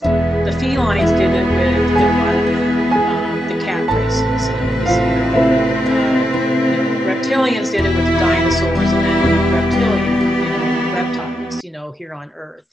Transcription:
<<
  \new Staff \with { instrumentName = "Grand piano" } { \time 4/4 \key e \phrygian \tempo 4 = 62 <e' e''>4 <e' e''>4 <gis' gis''>4 <gis' gis''>4 | <a' a''>4 <f' f''>8 <e' e''>4 r4. | r1 | }
  \new Staff \with { instrumentName = "Grand piano" } { \clef bass \time 4/4 \key e \phrygian <e gis b>8 r2. r8 | r4. <c a b'>4. r4 | r4. <e g b>4. r4 | }
  \new Staff \with { instrumentName = "Cello section" } { \time 4/4 \key e \phrygian b1 | c'1 | e'4 e'4 b2 | }
  \new Staff \with { instrumentName = "Steel-string acoustic guitar" } { \time 4/4 \key e \phrygian e,8 b8 <gis b e'>4 <gis b e'>8 e'4. | a,8 c'8 <c' e'>4 <c' e'>8 e'4. | e,8 b8 <g b g'>4 <g b g'>8 g'4. | }
  \new Staff \with { instrumentName = "String section" } { \time 4/4 \key e \phrygian <e gis' b'>1 | <c a>1 | <e b g'>1 | }
  \new Staff \with { instrumentName = "Fingered electric bass" } { \clef bass \time 4/4 \key e \phrygian e,,8. e,,8. e,,2 r8 | a,,8. a,,16 a,,2~ a,,8 r8 | e,,8. e,,8. e,,2 r8 | }
>>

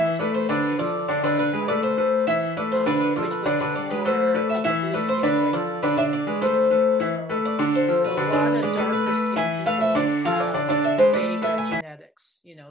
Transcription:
<<
  \new Staff \with { instrumentName = "Cuban tres" } { \time 4/4 \key a \minor \tempo 4 = 203 e''8 d''8 c''8 b'4 d''4. | b'8 b'4 d''8 c''4. e''8~ | e''8 d''8 c''8 b'4 d''8 b'4 | b'8 d''8 b'8 c''4 d''8 e''8 e''8~ |
e''8 d''8 c''8 b'4 d''4 b'8 | e''8 d''4 c''2 r8 | r4 d''4 c''4 b'4~ | b'4 d''4 b'4. gis''8~ |
gis''8 f''8 e''8 d''4 f''8 d''4 | d''8 e''8 c''8 d''4 e''8 gis''8. r16 | }
  \new Staff \with { instrumentName = "Upright piano" } { \time 4/4 \key a \minor <e e' e''>8 <a a' b'>4 <d d' d''>4 <f f' a'>4 <d d' d''>8 | <d d' d''>4 <gis gis' b'>8 <a a' b'>4 <a a' b'>4 <e e' e''>8~ | <e e' e''>8 <a a' b'>4 <d d' d''>4 <f f' a'>4 <d d' d''>8 | <d d' d''>4 <gis gis' b'>8 <a a' b'>4 <a a' b'>4 <e e' e''>8~ |
<e e' e''>8 <a a' b'>4 <d d' d''>4 <f f' a'>4 <d d' d''>8 | <d d' d''>4 <gis gis' b'>8 <a a' b'>4 <a a' b'>4 <e e' e''>8 | r8 <a a' b'>4 <d d' d''>4 <f f' a'>4 <d d' d''>8 | <d d' d''>4 <gis gis' b'>8 <a a' b'>4 <a a' b'>4 <e e' e''>8~ |
<e e' e''>8 <a a' b'>4 <d d' d''>4 <f f' a'>4 <d d' d''>8 | <d d' d''>4 <gis gis' b'>8 <a a' b'>4 <a a' b'>4 <e e' e''>8 | }
>>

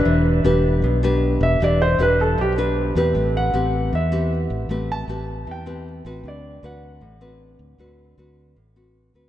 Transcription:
<<
  \new Staff \with { instrumentName = "Grand piano" } { \time 4/4 \key a \dorian \tempo 4 = 155 b'2 r4. e''8 | d''8 c''8 b'8 a'8 g'8 r4. | r8 fis''4. e''4 r4 | r8 a''4. g''4 r4 |
d''4 fis''4. r4. | r1 | }
  \new Staff \with { instrumentName = "Nylon-string guitar" } { \time 4/4 \key a \dorian << { <d' g' b'>4 <d' g' b'>4. <d' g' b'>4. | <d' g' b'>8 r8 <d' g' b'>4 r8 <d' g' b'>4 <c' g' b'>8~ | <c' g' b'>4 <c' g' b'>4 r8 <c' g' b'>4. | <c' g' b'>4 <c' g' b'>4. <c' g' b'>4 <c' fis' b'>8~ |
<c' fis' b'>4 <c' fis' b'>4 r8 <c' fis' b'>4. | <c' fis' b'>4 <c' fis' b'>4 r8 <c' fis' b'>4 <c' fis' b'>8 | } \\ { e2 b,2 | e2 b,2 | a2 e2 | a2 e2 |
d2 a,2 | d2 a,2 | } >> }
  \new Staff \with { instrumentName = "Fingered electric bass" } { \clef bass \time 4/4 \key a \dorian e,,4 e,,4 b,,4. e,,8 | e,,4 e,,4 b,,4. e,8 | a,,4 a,,4 e,4. a,,8 | a,,4 a,,4 e,4. a,,8 |
d,4 d,4 a,,4. d,8 | d,4 d,4 a,,4. d,8 | }
>>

